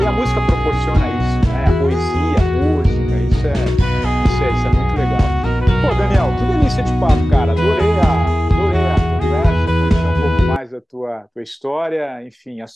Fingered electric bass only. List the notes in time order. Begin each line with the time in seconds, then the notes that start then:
Already playing: B1
0.25 B1
0.49 B1
0.71 B1
1.19 B1
1.43 B1
1.67 E2
2.14 E2
2.38 E2
2.61 E2
2.85 B1
3.08 B1
3.32 B1
3.55 B1
3.79 B1
4.02 B1
4.26 B1
4.50 A#1
4.73 B1
4.97 B1
5.20 C#2
5.44 A#1
5.67 B1
5.91 B1
6.15 B1
6.38 A#1
6.62 B1
6.85 B1
7.09 D#2
7.33 E2
7.80 E2
8.04 E2
8.27 E2
8.51 E2
8.74 E2
8.98 E2
9.21 D#2
9.45 E2
9.68 E2
9.92 E2
10.16 D#2
10.39 E2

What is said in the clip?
E a música proporciona isso, né? A poesia, a música, isso é, isso é, isso é muito legal. Pô, Daniel, que delícia de papo, cara. Adorei a, adorei a conversa, conhecer um pouco mais da tua, tua história, enfim, as